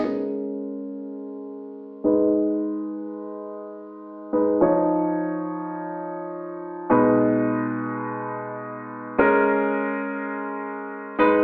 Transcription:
\new Staff \with { instrumentName = "Grand piano" } { \time 4/4 \key ais \phrygian \tempo 4 = 105 <gis cis' ais'>2.~ <gis cis' ais'>8 <gis dis' b'>8~ | <gis dis' b'>2.~ <gis dis' b'>8 <gis dis' b'>8 | <eis dis' cis''>1 | <b, gis dis' b'>1 |
<gis cis' ais'>2.~ <gis cis' ais'>8 <gis dis' b'>8 | }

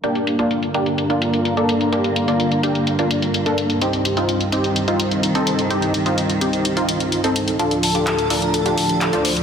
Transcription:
<<
  \new Staff \with { instrumentName = "Digital synth lead" } { \time 4/4 \key g \minor \tempo 4 = 127 r1 | r1 | r1 | r1 |
r8 a'8 a'8 bes'8 a'8 a'4 r8 | }
  \new Staff \with { instrumentName = "Supersaw synth" } { \time 4/4 \key g \minor <bes d' g'>8. <bes d' f'>8 r16 <bes d' g'>8. <bes d' f'>4 <bes d' a'>8. | <bes d' g'>8. <bes d' f'>8 r16 <bes d' g'>8. <bes d' f'>4 <bes d' a'>8. | <c' ees' g'>8. <c' ees' f'>8 r16 <c' ees' g'>8. <c' ees' f'>4 <c' ees' a'>8. | <c' ees' g'>8. <c' ees' f'>8 r16 <c' ees' g'>8. <c' ees' f'>4 <c' ees' a'>8. |
<d' f' a'>8. <d' f' g'>8 r16 <d' f' a'>8. <d' f' g'>4 <d' f' c''>8. | }
  \new Staff \with { instrumentName = "String section" } { \clef bass \time 4/4 \key g \minor <g, d bes>1~ | <g, d bes>1 | <c, ees>1~ | <c, ees>1 |
<d, a, f>1 | }
  \new DrumStaff \with { instrumentName = "Drums" } \drummode { \time 4/4 hh16 hh16 hh16 hh16 hh16 hh16 hh16 hh16 hh16 hh16 hh16 hh16 hh16 hh16 hh16 hh16 | hh16 hh16 hh16 hh16 hh16 hh16 hh16 hh16 hh16 hh16 hh16 hh16 hh16 hh16 hh16 hh16 | hh16 hh16 hh16 hh16 hh16 hh16 hh16 hh16 hh16 hh16 hh16 hh16 hh16 hh16 hh16 hh16 | hh16 hh16 hh16 hh16 hh16 hh16 hh16 hh16 hh16 hh16 hh16 hh16 hh16 hh16 hh16 hh16 |
hh16 hh16 hho16 hh16 <hc hh>16 hh16 hho16 hh16 hh16 hh16 hho16 hh16 <hc hh>16 hh16 hho16 hh16 | }
>>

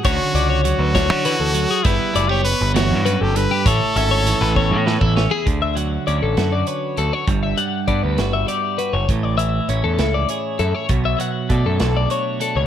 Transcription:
<<
  \new Staff \with { instrumentName = "Clean electric guitar" } { \time 6/8 \key d \lydian \tempo 4. = 66 cis''8 d''16 cis''8 b'16 cis''8 b'16 a'8 gis'16 | b'8 d''16 cis''8 b'16 cis''8 b'16 a'8 g'16 | cis''8 e''16 cis''8 b'16 cis''8 b'16 a'8 gis'16 | r16 e''16 fis''8 d''16 a'8 d''16 cis''8 a'16 cis''16 |
r16 e''16 fis''8 d''16 b'8 e''16 d''8 b'16 cis''16 | r16 d''16 e''8 cis''16 a'8 d''16 cis''8 a'16 cis''16 | r16 e''16 fis''8 d''16 a'8 d''16 cis''8 a'16 cis''16 | }
  \new Staff \with { instrumentName = "Trumpet" } { \time 6/8 \key d \lydian fis'4 fis'2 | e'8. g'16 b'8 fis'8. g'16 b'8 | a'2~ a'8 r8 | r2. |
r2. | r2. | r2. | }
  \new Staff \with { instrumentName = "Clean electric guitar" } { \time 6/8 \key d \lydian << { cis'8 cis'2~ cis'8 | <g b>8 a16 b2~ b16 | e'8 cis'4. cis'16 e'16 cis'16 e'16 | r4 cis'8 fis'8 b'8 fis'8 |
r4 b8 fis'8 g'8 fis'8 | r4 cis'8 e'8 gis'8 e'8 | r4 a8 d'8 fis'8 d'8 | } \\ { d4 fis8 d8 e8 fis8 | r4. e,8 fis,8 g,8 | a,4 e8 e,4. | d8 fis2~ fis8 |
g,8 g2~ g8 | a,8 e2~ e8 | b,8 fis2~ fis8 | } >> }
  \new Staff \with { instrumentName = "Picked electric bass" } { \clef bass \time 6/8 \key d \lydian d,16 r16 cis,8. d,8 d8 d,8 r16 | g,,16 r16 fis,,8. g,,8 g,8 g,,8 r16 | a,,16 r16 gis,,8. a,,8 a,8 a,,8 r16 | d,4 d,16 a,,16 fis,8 r8 d,16 r16 |
g,,8 r8 g,16 d,16 g,,8 r8. fis,,16 | a,,4 a,,16 e,16 cis,8 r8 fis,16 r16 | b,,8 r8 b,16 fis,16 b,,8 r8. cis,16 | }
  \new DrumStaff \with { instrumentName = "Drums" } \drummode { \time 6/8 <hh bd>8 hh8 hh8 <hh bd sn>8 hh8 hh8 | <hh bd>8 hh8 hh8 <hh sn>8 hh8 hh8 | <hh bd>8 hh8 hh8 bd8 sn16 bd16 sn8 | <hh bd>8 hh8 hh8 <hh sn>8 hh8 hh8 |
<hh bd>8 hh8 <hh bd>8 <hh sn>8 hh8 hh8 | <hh bd>8 hh8 hh8 <hh sn>8 hh8 hh8 | <hh bd>8 hh8 <hh bd>8 <hh sn>8 hh8 hh8 | }
>>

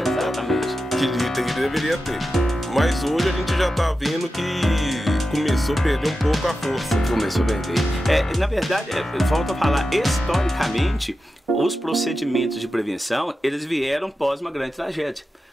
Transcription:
<<
  \new Staff \with { instrumentName = "Synth stab" } { \time 4/4 \key bes \minor \tempo 4 = 105 <c' ees' ges'>8. <c' ees' ges'>8. <c' ees' ges'>8 r2 | <bes des' f'>8. <bes des' f'>8. <bes des' f'>8 r2 | <aes c' ees'>8. <aes c' ees'>8. <aes c' ees'>8 r2 | <a c' f'>8. <a c' f'>8. <a c' f'>8 r2 |
<ges c' ees'>8. <ges c' ees'>8. <ges c' ees'>8 r2 | <bes des' f'>8. <bes des' f'>8. <bes des' f'>8 r2 | }
  \new Staff \with { instrumentName = "Grand piano" } { \clef bass \time 4/4 \key bes \minor c,8. c,8. bes,,8 c,8. des,8. c,8 | bes,,8. c,8. bes,,8 bes,,8 r4 ges,,8 | aes,,8. aes,,8. ges,,8 aes,,8. bes,,8. aes,,8 | f,,8. ges,,8. f,,8 f,,8 r4 bes,,8 |
c,8. c,8. bes,,8 c,8. des,16 r4 | r1 | }
  \new DrumStaff \with { instrumentName = "Drums" } \drummode { \time 4/4 hh16 hh16 hh8 <hh ss>16 hh16 hh8 hh16 hh16 <hh sn>8 <hh ss sn>16 hh16 hh16 sn16 | <hh bd>16 hh16 hh16 bd16 hh16 hh16 <hh bd sn>8 <hh bd>8 <hh bd>8 <hh ss sn>16 hh16 hh8 | <hh bd>16 hh16 hh16 bd16 hh16 hh16 <hh bd>8 <hh bd>8 <hh sn>16 bd16 <hh ss sn>16 hh16 hh16 sn16 | <hh bd>16 hh16 hh16 bd16 hh16 hh16 <hh bd sn>8 <hh bd>8 <hh bd>8 <hh ss sn>16 hh16 hh8 |
<hh bd>16 hh16 hh16 bd16 <hh ss>16 hh16 <hh bd sn>8 <hh bd>16 hh16 <hh sn>16 bd16 r4 | r4 r4 r4 r4 | }
>>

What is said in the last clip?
Exatamente. Tal, que deveria ter. Mas hoje a gente já está vendo que começou a perder um pouco a força. Começou a perder. É, na verdade, é, volto a falar, historicamente, os procedimentos de prevenção, eles vieram pós uma grande tragédia.